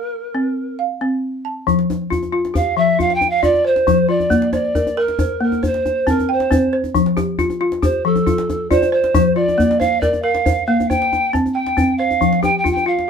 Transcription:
0.00 0.13 A#4 medium
0.00 0.80 A#4 medium
0.00 0.13 E5 medium
0.00 0.35 F5 medium
0.35 0.79 C4 medium
0.79 1.45 F5 medium
1.01 1.45 C4 medium
1.45 1.89 A5 medium
1.67 2.11 F3 medium
1.67 djembe bass medium
1.79 djembe slap soft
1.90 djembe tone medium
2.01 djembe slap soft
2.10 2.31 F4 medium
2.10 djembe bass medium
2.23 djembe tone soft
2.33 2.77 F4 medium
2.45 djembe slap soft
2.54 3.21 G4 medium
2.54 2.78 F5 medium
2.54 djembe tone medium
2.54 djembe bass medium
2.77 3.21 F3 medium
2.77 3.01 E5 medium
2.99 3.42 F4 medium
2.99 3.16 F5 medium
2.99 djembe bass medium
3.10 djembe slap soft
3.14 3.31 G5 medium
3.21 djembe slap soft
3.21 djembe tone medium
3.29 3.45 F5 loud
3.43 3.87 F4 medium
3.43 4.09 D5 medium
3.43 3.67 D5 medium
3.43 djembe bass medium
3.54 djembe tone soft
3.65 4.31 C5 medium
3.65 4.10 C5 medium
3.76 djembe slap soft
3.87 4.31 F3 medium
3.87 djembe tone medium
3.87 djembe bass medium
4.08 4.53 F4 medium
4.08 4.52 D5 medium
4.08 djembe slap soft
4.20 djembe tone soft
4.30 4.75 A#3 medium
4.30 djembe bass medium
4.42 djembe slap soft
4.52 5.18 C5 medium
4.52 4.99 D5 medium
4.52 djembe tone medium
4.64 djembe slap soft
4.75 4.96 A#4 medium
4.75 djembe bass medium
4.87 djembe tone soft
4.97 5.41 A#4 medium
4.97 5.42 A#4 medium
5.08 djembe slap soft
5.19 5.62 C5 medium
5.19 djembe tone medium
5.19 djembe bass medium
5.41 5.63 A#3 medium
5.41 5.66 A#4 medium
5.52 djembe tone medium
5.63 6.29 C5 medium
5.63 6.10 C5 medium
5.63 djembe bass medium
5.74 djembe slap soft
5.86 djembe slap soft
5.86 djembe tone medium
6.07 6.50 C4 medium
6.07 6.30 A#4 medium
6.07 6.73 A5 medium
6.07 djembe bass medium
6.19 djembe tone medium
6.29 6.77 C5 medium
6.29 6.95 G5 medium
6.40 djembe slap medium
6.51 6.95 C4 medium
6.51 djembe tone medium
6.51 djembe bass medium
6.73 7.17 C5 medium
6.73 djembe slap soft
6.84 djembe tone soft
6.95 7.39 F3 medium
6.95 djembe bass medium
7.06 djembe slap soft
7.17 7.81 G4 medium
7.17 djembe tone medium
7.39 7.60 F4 medium
7.39 djembe bass medium
7.50 djembe tone soft
7.61 8.05 F4 medium
7.72 djembe slap soft
7.82 8.49 G4 medium
7.82 8.06 C5 medium
7.82 djembe tone medium
7.82 djembe bass medium
8.05 8.49 F3 medium
8.05 8.71 A4 medium
8.16 djembe tone medium
8.27 8.69 F4 medium
8.27 djembe bass medium
8.38 djembe slap medium
8.50 djembe slap soft
8.50 djembe tone medium
8.70 9.15 F4 medium
8.70 8.92 C5 medium
8.70 9.36 D5 medium
8.70 djembe bass medium
8.82 djembe tone medium
8.92 9.36 C5 medium
8.92 9.58 C5 medium
9.04 djembe slap soft
9.15 9.58 F3 medium
9.15 djembe tone medium
9.15 djembe bass medium
9.35 9.80 F4 medium
9.35 9.81 D5 medium
9.35 djembe slap soft
9.48 djembe tone medium
9.58 10.02 A#3 medium
9.58 djembe bass medium
9.71 djembe slap medium
9.79 10.44 C5 medium
9.79 10.02 F5 medium
9.79 djembe tone medium
10.00 10.22 A#4 medium
10.00 10.23 D5 medium
10.00 djembe slap soft
10.00 djembe bass medium
10.13 djembe tone medium
10.22 10.68 A#4 medium
10.22 10.65 F5 medium
10.22 djembe slap soft
10.35 djembe slap medium
10.45 10.89 C5 soft
10.45 djembe tone medium
10.45 djembe bass medium
10.66 10.90 A#3 medium
10.66 10.90 F5 medium
10.66 djembe slap soft
10.80 djembe slap soft
10.80 djembe tone medium
10.88 11.56 C5 medium
10.88 11.30 G5 loud
10.88 djembe bass medium
11.02 djembe slap soft
11.13 djembe slap soft
11.13 djembe tone medium
11.33 11.76 C4 medium
11.33 11.99 A5 medium
11.33 djembe slap soft
11.33 djembe bass medium
11.46 djembe tone soft
11.53 11.95 G5 medium
11.53 12.21 G5 medium
11.66 djembe slap soft
11.77 12.21 C4 medium
11.77 djembe tone medium
11.77 djembe bass medium
11.97 12.43 C5 medium
11.97 12.44 F5 medium
12.11 djembe tone soft
12.21 12.65 F3 medium
12.21 djembe bass medium
12.33 djembe slap soft
12.42 13.07 G4 medium
12.42 12.57 G5 loud
12.42 djembe tone medium
12.55 12.70 G5 medium
12.55 djembe slap soft
12.64 12.85 F4 medium
12.64 djembe bass medium
12.71 12.88 G5 medium
12.77 djembe tone soft
12.86 13.09 F4 medium
12.86 13.09 F5 medium
12.99 djembe slap soft

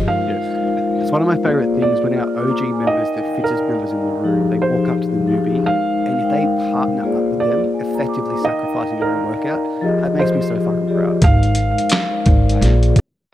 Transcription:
0.05 0.39 G#3 medium
0.05 0.39 D#4 medium
0.05 0.40 F4 medium
0.05 0.40 A#4 medium
0.05 0.40 C5 medium
0.05 1.42 F5 medium
0.62 1.45 G#3 medium
0.62 1.45 D#4 medium
0.62 1.44 F4 medium
0.62 1.46 A#4 medium
0.62 1.45 C5 medium
1.44 2.32 A#3 medium
1.44 2.32 F4 medium
1.44 2.32 G#4 medium
1.44 2.33 C5 medium
1.44 2.33 D5 medium
1.82 2.01 D5 medium
2.16 2.36 F6 soft
2.37 2.49 D6 medium
2.50 2.71 A#5 medium
2.72 3.05 G#5 medium
2.84 3.18 D#4 medium
2.84 3.18 A#4 medium
2.84 3.18 D#5 medium
2.84 3.39 D#5 medium
2.84 3.19 F5 medium
2.84 3.19 G5 medium
3.41 4.23 D#4 medium
3.41 4.24 A#4 medium
3.41 3.74 A#4 medium
3.41 4.25 D5 medium
3.41 4.25 F5 medium
3.41 4.26 A#5 medium
4.24 5.11 F3 medium
4.24 5.12 D#4 medium
4.24 5.12 G4 medium
4.24 5.12 G#4 medium
4.24 5.13 F5 medium
4.62 4.92 C5 medium
5.28 5.54 F3 medium
5.28 5.54 D#4 medium
5.28 5.54 G4 medium
5.28 5.55 G#4 medium
5.28 5.55 F5 medium
5.63 5.97 G#3 medium
5.63 5.97 D#4 medium
5.63 5.98 A#4 medium
5.63 5.98 C5 medium
5.63 7.01 F5 medium
6.21 7.03 G#3 medium
6.21 7.04 D#4 medium
6.21 7.04 A#4 medium
6.21 7.04 C5 medium
6.21 7.05 G5 medium
7.02 7.90 A#3 medium
7.02 7.90 F4 medium
7.02 7.91 G#4 medium
7.02 7.91 C5 medium
7.02 7.92 D5 medium
7.40 7.59 D5 medium
7.74 7.94 G#5 medium
7.95 8.07 A#5 medium
8.09 8.29 D6 medium
8.31 8.63 A#5 medium
8.41 8.75 D#4 medium
8.41 8.76 A#4 medium
8.41 8.76 D#5 medium
8.41 8.97 D#5 medium
8.41 8.77 F5 medium
8.41 8.77 G5 medium
8.99 9.82 D#4 medium
8.99 9.82 A#4 medium
8.99 9.32 A#4 medium
8.99 9.83 D5 medium
8.99 9.83 F5 medium
8.99 9.84 A#5 medium
9.81 10.69 F3 medium
9.81 10.69 F4 medium
9.81 10.70 G4 medium
9.81 10.70 G#4 medium
9.81 10.71 D#5 medium
10.19 10.50 C5 medium
10.87 11.12 F3 medium
10.87 11.12 F4 medium
10.87 11.13 G4 medium
10.87 11.13 G#4 medium
10.87 11.14 D5 medium
11.21 11.70 G#1 medium
11.21 11.88 G#3 medium
11.21 11.89 D#4 medium
11.21 11.89 A#4 medium
11.21 11.90 C5 medium
11.21 12.58 F5 medium
11.21 kick medium
11.21 closed hi-hat medium
11.43 closed hi-hat soft
11.55 closed hi-hat medium
11.78 closed hi-hat soft
11.89 snare loud
11.89 clap medium
11.89 closed hi-hat medium
12.25 12.56 G#1 medium
12.25 12.61 G#3 medium
12.25 12.61 D#4 medium
12.25 12.62 A#4 medium
12.25 12.62 C5 medium
12.25 12.63 D5 medium
12.25 kick medium
12.25 closed hi-hat medium
12.49 closed hi-hat soft
12.61 12.91 A#1 medium
12.61 13.00 A#3 medium
12.61 13.00 F4 medium
12.61 13.00 G#4 medium
12.61 13.00 C5 medium
12.61 13.00 D5 medium
12.61 snare soft
12.61 closed hi-hat medium
12.83 closed hi-hat soft
12.96 kick medium
12.96 closed hi-hat medium

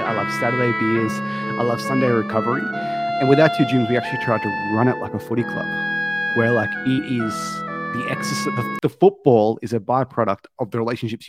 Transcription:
0.06 0.50 C#1 medium
0.06 0.50 C#2 medium
0.06 0.98 E4 loud
0.51 0.94 A3 medium
0.51 0.93 E4 medium
0.51 0.94 A4 medium
0.96 1.40 C#1 medium
0.96 1.40 C#2 medium
0.96 1.84 C#5 loud
1.41 1.82 A3 soft
1.41 1.81 E4 soft
1.41 1.82 A4 medium
1.84 2.27 C#1 medium
1.84 2.28 C#2 medium
1.84 2.09 C#5 loud
2.08 2.31 D5 medium
2.29 2.69 A3 medium
2.29 2.69 E4 medium
2.29 2.69 A4 medium
2.29 2.54 E5 medium
2.53 2.72 F#5 loud
2.72 3.14 D1 medium
2.72 3.14 D2 medium
2.72 4.06 F5 loud
3.16 3.55 A3 medium
3.16 3.56 B3 medium
3.16 3.56 B4 medium
3.58 4.01 D1 medium
3.58 4.02 D2 medium
4.03 4.44 A3 medium
4.03 4.45 B3 medium
4.03 4.45 B4 medium
4.03 5.11 A5 loud
4.47 4.92 D1 medium
4.47 4.92 D2 medium
4.91 5.34 A3 medium
4.91 5.34 B3 medium
4.91 5.34 B4 medium
5.37 5.82 E1 medium
5.37 5.82 E2 medium
5.37 6.77 G#5 loud
5.84 6.26 E3 medium
5.84 6.26 B3 soft
5.84 6.26 B4 medium
6.29 6.74 E1 medium
6.29 6.74 E2 medium
6.75 7.17 E3 soft
6.75 7.18 B3 soft
6.75 7.18 B4 medium
6.75 7.22 F#5 medium
7.20 7.66 E1 medium
7.20 7.66 E2 medium
7.20 7.69 E5 medium
7.67 8.09 E3 medium
7.67 8.10 B3 soft
7.67 8.10 B4 medium
7.67 8.15 D5 medium
8.12 8.56 C#1 medium
8.12 8.56 C#2 medium
8.12 8.79 C#5 medium
8.57 8.79 E3 soft
8.57 8.79 C#4 soft
8.57 8.79 A4 soft

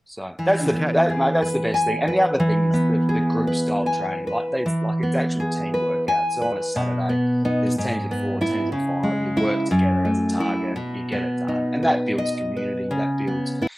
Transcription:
0.39 2.34 E3 medium
0.73 1.76 B3 soft
1.10 2.07 G#4 soft
1.42 1.74 B4 soft
1.74 2.25 G#5 medium
2.08 3.10 B4 medium
2.40 4.63 E3 medium
2.74 3.87 B3 medium
3.09 4.28 G#4 medium
3.47 4.26 B4 medium
3.86 4.67 G#5 medium
4.27 4.66 B4 soft
4.66 6.71 E3 medium
5.03 6.08 B3 soft
5.40 6.43 G#4 soft
5.74 6.08 B4 soft
6.08 6.62 G#5 medium
6.41 6.75 B4 medium
6.76 7.74 B2 medium
7.09 7.44 B3 medium
7.45 7.74 B3 medium
7.45 7.75 D#4 medium
7.78 8.70 G#2 medium
8.11 8.40 B3 medium
8.41 8.69 B3 medium
8.41 8.69 E4 medium
8.72 9.68 C#3 medium
9.03 9.35 G#3 medium
9.37 9.68 G#3 medium
9.37 9.68 E4 medium
9.71 10.73 F#2 medium
10.05 10.40 A3 medium
10.40 10.72 A3 soft
10.40 10.72 E4 medium
10.76 12.87 B2 medium
11.12 12.18 B3 soft
11.48 12.55 D#4 soft
11.83 12.18 B4 soft
12.18 12.76 D#5 medium
12.57 12.92 B4 soft
12.91 13.67 C#3 medium
13.27 13.60 B3 soft
13.62 13.67 B3 soft
13.62 13.67 E4 medium

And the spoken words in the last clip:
So that's the okay. that mate, that's the best thing. And the other thing is the the group style training. Like they like it's actual team workout. So on a Saturday, there's teams of four, teams of five. You work together as a target, you get it done, and that builds community. That builds,